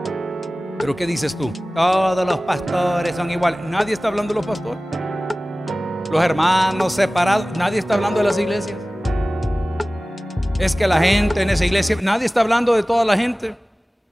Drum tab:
HH |x-----------x-----------x-----------x---x---x---x-----------x-----------x-----------x-----------|x-----------x-----------x-----------x---x---x---x-----------x-----------x-----------x-----------|x-----------x--x--x--x--x-----------x-----------x-----------x-----------x-----------x-----------|x-----------x-----------x-----------x---x---x---x-----------x-----------x-----------x-----------|
SD |------------------------r-----------------------------------------------r-----------------------|------------------------r-----------------------------------------------r-----------------------|------------------------r-----------------------------------------------r-----------------------|------------------------r-----------------------------------------------r-----------------------|
BD |------------------------------------------------------------------------------------------------|------------------------------------------------------------------------------------------------|------------------------------------------------------------------------------------------------|o-----------o-----------------------------o-----o-----------------o-----------o-----------------|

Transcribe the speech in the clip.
Pero ¿qué dices tú? Todos los pastores son iguales. Nadie está hablando de los pastores. Los hermanos separados. Nadie está hablando de las iglesias. Es que la gente en esa iglesia, nadie está hablando de toda la gente.